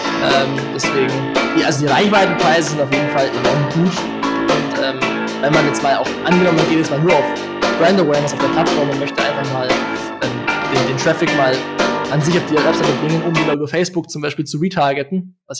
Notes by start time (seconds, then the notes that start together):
Already playing: E4 A4 C#5 A5
0.03 A1 E3 A3 C#4 E4, closed hi-hat, maracas
0.17 kick
0.29 muted clean electric guitar stroke, snare, closed hi-hat, maracas
0.56 muted clean electric guitar stroke, closed hi-hat, maracas
0.82 A1 E3 A3 C#4 E4, closed hi-hat, maracas
1.08 muted clean electric guitar stroke, closed hi-hat, maracas
1.35 E3 A3 C#4 E4, snare, closed hi-hat, maracas
1.61 muted clean electric guitar stroke, kick, closed hi-hat, maracas
1.86 G1 G4 A#4 D5 A#5, muted clean electric guitar stroke, kick, closed hi-hat, maracas
2.14 G1 D3 G3 A#3 D4, closed hi-hat, maracas
2.27 kick
2.39 muted clean electric guitar stroke, snare, closed hi-hat, maracas
2.54 snare
2.66 muted clean electric guitar stroke, closed hi-hat, maracas
2.92 G1 D3 G3 A#3 D4, closed hi-hat, maracas
3.18 muted clean electric guitar stroke, closed hi-hat, maracas
3.32 snare
3.44 D3 G3 A#3 D4, snare, closed hi-hat, maracas
3.71 muted clean electric guitar stroke, kick, closed hi-hat, maracas
3.84 snare
3.96 A1 E4 A4 C#5 A5, muted clean electric guitar stroke, kick, closed hi-hat, maracas
4.22 A1 E3 A3 C#4 E4, closed hi-hat, maracas
4.36 kick
4.48 muted clean electric guitar stroke, snare, closed hi-hat, maracas
4.75 muted clean electric guitar stroke, closed hi-hat, maracas
5.01 A1 E3 A3 C#4 E4, closed hi-hat, maracas
5.27 muted clean electric guitar stroke, closed hi-hat, maracas
5.53 E3 A3 C#4 E4, snare, closed hi-hat, maracas
5.79 muted clean electric guitar stroke, kick, closed hi-hat, maracas
6.04 G1 G4 A#4 D5 A#5, muted clean electric guitar stroke, kick, closed hi-hat, maracas
6.31 G1 D3 G3 A#3 D4, closed hi-hat, maracas
6.45 kick, snare
6.57 muted clean electric guitar stroke, snare, closed hi-hat, maracas
6.71 kick
6.83 muted clean electric guitar stroke, closed hi-hat, maracas
7.09 G1 D3 G3 A#3 D4, closed hi-hat, maracas
7.36 muted clean electric guitar stroke, closed hi-hat, maracas
7.62 D3 G3 A#3 D4, snare, closed hi-hat, maracas
7.88 muted clean electric guitar stroke, closed hi-hat, maracas
8.13 A1 E4 A4 C#5 A5, muted clean electric guitar stroke, kick, closed hi-hat, maracas
8.40 A1 E3 A3 C#4 E4, closed hi-hat, maracas
8.53 kick
8.66 muted clean electric guitar stroke, snare, closed hi-hat, maracas
8.92 muted clean electric guitar stroke, closed hi-hat, maracas
9.18 A1 E3 A3 C#4 E4, closed hi-hat, maracas
9.44 muted clean electric guitar stroke, closed hi-hat, maracas
9.69 E3 A3 C#4 E4, snare, closed hi-hat, maracas
9.96 muted clean electric guitar stroke, kick, closed hi-hat, maracas
10.22 G1 G4 A#4 D5 A#5, muted clean electric guitar stroke, kick, closed hi-hat, maracas
10.48 G1 D3 G3 A#3 D4, closed hi-hat, maracas
10.62 kick, snare
10.74 muted clean electric guitar stroke, snare, closed hi-hat, maracas
11.01 muted clean electric guitar stroke, closed hi-hat, maracas
11.26 G1 D3 G3 A#3 D4, closed hi-hat, maracas
11.53 muted clean electric guitar stroke, closed hi-hat, maracas
11.79 D3 G3 A#3 D4, snare, closed hi-hat, maracas
12.05 muted clean electric guitar stroke, kick, closed hi-hat, maracas
12.19 snare
12.31 A1 E4 A4 C#5 A5, muted clean electric guitar stroke, kick, closed hi-hat, maracas
12.57 A1 E3 A3 C#4 E4, closed hi-hat, maracas
12.70 kick, snare
12.83 muted clean electric guitar stroke, snare, closed hi-hat, maracas
13.09 muted clean electric guitar stroke, closed hi-hat, maracas
13.35 A1 E3 A3 C#4 E4, closed hi-hat, maracas